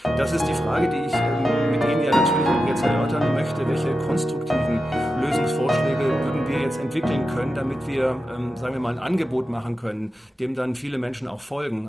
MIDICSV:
0, 0, Header, 1, 2, 480
1, 0, Start_track
1, 0, Key_signature, -6, "minor"
1, 0, Tempo, 354820
1, 81, Time_signature, 3, 2, 24, 8
1, 2002, Tempo, 335008
1, 3442, Tempo, 376884
1, 4402, Tempo, 420757
1, 6322, Tempo, 390625
1, 7762, Tempo, 471328
1, 9682, Tempo, 457317
1, 11537, End_track
2, 0, Start_track
2, 0, Title_t, "Grand piano"
2, 0, Program_c, 0, 0
2, 66, Note_on_c, 0, 75, 71
2, 77, Note_on_c, 0, 39, 53
2, 86, Note_on_c, 0, 27, 42
2, 318, Control_c, 0, 64, 127
2, 542, Note_on_c, 0, 80, 68
2, 550, Note_off_c, 0, 39, 0
2, 555, Note_off_c, 0, 27, 0
2, 555, Note_on_c, 0, 51, 39
2, 559, Note_on_c, 0, 66, 39
2, 560, Note_off_c, 0, 75, 0
2, 573, Note_on_c, 0, 58, 34
2, 1005, Note_off_c, 0, 51, 0
2, 1007, Note_off_c, 0, 66, 0
2, 1014, Note_off_c, 0, 58, 0
2, 1034, Note_on_c, 0, 78, 61
2, 1048, Note_off_c, 0, 80, 0
2, 1049, Note_on_c, 0, 58, 32
2, 1057, Note_on_c, 0, 51, 38
2, 1058, Note_on_c, 0, 66, 41
2, 1075, Control_c, 0, 64, 0
2, 1478, Note_off_c, 0, 58, 0
2, 1483, Note_off_c, 0, 51, 0
2, 1484, Note_off_c, 0, 66, 0
2, 1519, Note_off_c, 0, 78, 0
2, 1526, Note_on_c, 0, 77, 90
2, 1535, Note_on_c, 0, 34, 55
2, 1543, Note_on_c, 0, 46, 57
2, 1776, Control_c, 0, 64, 127
2, 1961, Note_on_c, 0, 75, 76
2, 1974, Note_on_c, 0, 50, 47
2, 1990, Note_off_c, 0, 34, 0
2, 1994, Note_off_c, 0, 46, 0
2, 1999, Note_off_c, 0, 77, 0
2, 1999, Note_on_c, 0, 58, 49
2, 2000, Note_on_c, 0, 65, 53
2, 2429, Note_off_c, 0, 50, 0
2, 2444, Note_off_c, 0, 58, 0
2, 2445, Note_off_c, 0, 65, 0
2, 2473, Note_on_c, 0, 74, 77
2, 2474, Note_off_c, 0, 75, 0
2, 2484, Note_on_c, 0, 50, 44
2, 2488, Note_on_c, 0, 58, 48
2, 2494, Note_on_c, 0, 65, 45
2, 2514, Control_c, 0, 64, 0
2, 2911, Note_off_c, 0, 50, 0
2, 2913, Note_off_c, 0, 58, 0
2, 2917, Note_off_c, 0, 65, 0
2, 2924, Note_on_c, 0, 82, 115
2, 2937, Note_on_c, 0, 30, 63
2, 2947, Note_on_c, 0, 51, 53
2, 2951, Note_on_c, 0, 42, 65
2, 2953, Note_off_c, 0, 74, 0
2, 2954, Note_on_c, 0, 58, 55
2, 2959, Note_on_c, 0, 66, 49
2, 3192, Control_c, 0, 64, 127
2, 3386, Note_off_c, 0, 51, 0
2, 3389, Note_off_c, 0, 58, 0
2, 3392, Note_off_c, 0, 66, 0
2, 3403, Note_on_c, 0, 80, 81
2, 3415, Note_off_c, 0, 30, 0
2, 3421, Note_off_c, 0, 42, 0
2, 3423, Note_off_c, 0, 82, 0
2, 3423, Note_on_c, 0, 53, 42
2, 3427, Note_on_c, 0, 32, 53
2, 3428, Note_on_c, 0, 44, 61
2, 3431, Note_on_c, 0, 59, 45
2, 3434, Note_on_c, 0, 65, 42
2, 3462, Control_c, 0, 64, 0
2, 3671, Control_c, 0, 64, 127
2, 3853, Note_off_c, 0, 53, 0
2, 3857, Note_off_c, 0, 59, 0
2, 3858, Note_off_c, 0, 65, 0
2, 3880, Note_on_c, 0, 77, 78
2, 3888, Note_off_c, 0, 32, 0
2, 3889, Note_off_c, 0, 44, 0
2, 3892, Note_off_c, 0, 80, 0
2, 3893, Note_on_c, 0, 46, 52
2, 3896, Note_on_c, 0, 50, 39
2, 3902, Note_on_c, 0, 58, 40
2, 3905, Note_on_c, 0, 34, 49
2, 3910, Note_on_c, 0, 68, 43
2, 3929, Control_c, 0, 64, 0
2, 4144, Control_c, 0, 64, 127
2, 4346, Note_off_c, 0, 50, 0
2, 4349, Note_off_c, 0, 58, 0
2, 4353, Note_off_c, 0, 68, 0
2, 4367, Note_on_c, 0, 75, 70
2, 4379, Note_off_c, 0, 46, 0
2, 4383, Note_on_c, 0, 27, 46
2, 4384, Note_on_c, 0, 39, 55
2, 4386, Note_off_c, 0, 34, 0
2, 4388, Note_off_c, 0, 77, 0
2, 4412, Control_c, 0, 64, 0
2, 4674, Control_c, 0, 64, 127
2, 4859, Note_off_c, 0, 27, 0
2, 4860, Note_off_c, 0, 39, 0
2, 4884, Note_on_c, 0, 51, 41
2, 4884, Note_on_c, 0, 58, 41
2, 4894, Note_on_c, 0, 66, 41
2, 5328, Note_off_c, 0, 51, 0
2, 5328, Note_off_c, 0, 58, 0
2, 5333, Note_off_c, 0, 66, 0
2, 5357, Note_off_c, 0, 75, 0
2, 5371, Note_on_c, 0, 51, 39
2, 5371, Note_on_c, 0, 58, 34
2, 5376, Note_on_c, 0, 66, 43
2, 5393, Control_c, 0, 64, 0
2, 5798, Note_off_c, 0, 51, 0
2, 5799, Note_off_c, 0, 58, 0
2, 5801, Note_off_c, 0, 66, 0
2, 5842, Note_on_c, 0, 75, 77
2, 5846, Note_on_c, 0, 27, 45
2, 5850, Note_on_c, 0, 39, 47
2, 6079, Control_c, 0, 64, 127
2, 6309, Note_off_c, 0, 27, 0
2, 6311, Note_off_c, 0, 39, 0
2, 6321, Note_off_c, 0, 75, 0
2, 6322, Note_on_c, 0, 78, 71
2, 6344, Note_on_c, 0, 51, 36
2, 6349, Note_on_c, 0, 58, 34
2, 6354, Note_on_c, 0, 66, 38
2, 6783, Note_off_c, 0, 51, 0
2, 6785, Note_off_c, 0, 58, 0
2, 6788, Note_off_c, 0, 66, 0
2, 6806, Note_on_c, 0, 77, 77
2, 6820, Note_off_c, 0, 78, 0
2, 6828, Note_on_c, 0, 51, 47
2, 6833, Control_c, 0, 64, 0
2, 6840, Note_on_c, 0, 58, 40
2, 6840, Note_on_c, 0, 66, 49
2, 7238, Note_off_c, 0, 51, 0
2, 7245, Note_off_c, 0, 58, 0
2, 7245, Note_off_c, 0, 66, 0
2, 7266, Note_on_c, 0, 75, 87
2, 7272, Note_off_c, 0, 77, 0
2, 7277, Note_on_c, 0, 27, 53
2, 7278, Note_on_c, 0, 39, 54
2, 7516, Control_c, 0, 64, 127
2, 7747, Note_off_c, 0, 27, 0
2, 7747, Note_off_c, 0, 39, 0
2, 7755, Note_off_c, 0, 75, 0
2, 7762, Note_on_c, 0, 73, 62
2, 7777, Note_on_c, 0, 51, 38
2, 7783, Note_on_c, 0, 59, 39
2, 7790, Note_on_c, 0, 68, 39
2, 8194, Note_off_c, 0, 51, 0
2, 8197, Note_off_c, 0, 59, 0
2, 8200, Note_off_c, 0, 68, 0
2, 8213, Note_on_c, 0, 71, 52
2, 8224, Note_on_c, 0, 51, 38
2, 8227, Note_off_c, 0, 73, 0
2, 8235, Note_on_c, 0, 68, 38
2, 8238, Note_on_c, 0, 59, 37
2, 8241, Control_c, 0, 64, 0
2, 8693, Note_off_c, 0, 51, 0
2, 8698, Note_off_c, 0, 68, 0
2, 8700, Note_off_c, 0, 59, 0
2, 8715, Note_on_c, 0, 39, 40
2, 8719, Note_on_c, 0, 75, 47
2, 8720, Note_on_c, 0, 54, 31
2, 8725, Note_on_c, 0, 46, 36
2, 8726, Note_on_c, 0, 66, 36
2, 8728, Note_off_c, 0, 71, 0
2, 8728, Note_on_c, 0, 58, 38
2, 8728, Note_on_c, 0, 63, 35
2, 8957, Control_c, 0, 64, 127
2, 11537, Note_off_c, 0, 39, 0
2, 11537, Note_off_c, 0, 46, 0
2, 11537, Note_off_c, 0, 54, 0
2, 11537, Note_off_c, 0, 58, 0
2, 11537, Note_off_c, 0, 63, 0
2, 11537, Note_off_c, 0, 66, 0
2, 11537, Note_off_c, 0, 75, 0
2, 11537, End_track
0, 0, End_of_file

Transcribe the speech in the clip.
das ist die Frage, die ich ähm, mit Ihnen ja natürlich auch jetzt erörtern möchte. Welche konstruktiven Lösungsvorschläge würden wir jetzt entwickeln können, damit wir, ähm, sagen wir mal, ein Angebot machen können, dem dann viele Menschen auch folgen?